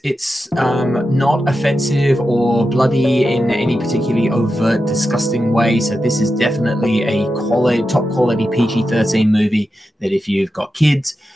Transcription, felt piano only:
0.52 3.63 F3 medium
0.52 3.64 G#3 medium
0.56 3.65 A#3 medium
0.56 3.66 C#4 medium
0.60 2.78 G#4 medium
3.04 3.24 G#4 soft
3.04 3.23 C#5 medium
3.25 3.48 F4 medium
3.25 3.47 A#4 medium
3.49 3.91 D#4 medium
3.49 3.79 G#4 medium
3.65 7.21 E3 medium
3.65 7.22 G#3 medium
3.70 7.23 B3 medium
3.70 7.24 D4 medium
3.74 3.78 F#4 medium
3.80 6.84 G#4 medium
6.83 7.06 F#4 medium
6.83 7.05 B4 medium
7.07 7.50 G#4 medium
7.07 7.49 C#5 medium
7.52 7.94 G#4 medium
7.52 7.94 D5 medium
7.68 9.22 F#3 medium
7.68 9.22 A3 medium
7.73 9.22 C#4 medium
7.73 9.22 E4 medium
7.77 9.22 A4 medium

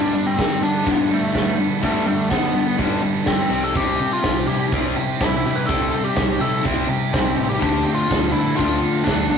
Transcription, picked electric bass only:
0.00 0.13 G2 medium
0.14 0.36 G3 medium
0.39 0.61 G2 medium
0.62 0.85 G3 medium
0.88 1.10 G2 medium
1.11 1.33 G3 medium
1.35 1.57 G2 medium
1.58 1.81 G3 medium
1.83 2.06 G2 medium
2.06 2.29 G3 medium
2.32 2.54 G2 medium
2.55 2.77 G3 medium
2.79 3.02 G2 medium
3.03 3.26 G3 medium
3.28 3.50 G2 medium
3.51 3.74 C2 medium
3.76 3.98 C2 medium
4.00 4.23 C3 medium
4.24 4.47 C2 medium
4.48 4.71 C3 medium
4.73 4.95 C2 medium
4.97 5.19 C3 medium
5.22 5.44 C2 medium
5.46 5.68 C3 medium
5.70 5.92 C2 medium
5.93 6.16 C3 medium
6.18 6.40 C2 medium
6.40 6.63 C3 medium
6.66 6.87 C2 medium
6.88 7.11 C3 medium
7.14 7.36 C2 medium
7.36 7.59 A1 medium
7.62 7.83 D2 medium
7.84 8.07 D3 medium
8.11 8.32 D2 medium
8.33 8.56 D3 medium
8.59 8.81 D2 medium
8.82 9.04 D3 medium
9.07 9.29 D2 medium
9.29 9.37 B1 medium

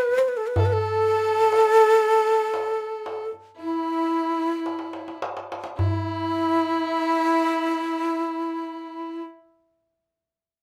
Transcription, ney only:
0.00 0.20 B4 loud
0.18 0.30 C5 medium
0.28 0.38 B4 medium
0.37 0.49 A4 medium
0.47 0.61 B4 medium
0.60 0.67 A4 medium
0.65 0.74 B4 medium
0.73 3.28 A4 loud
3.60 5.18 E4 medium
5.79 9.23 E4 medium

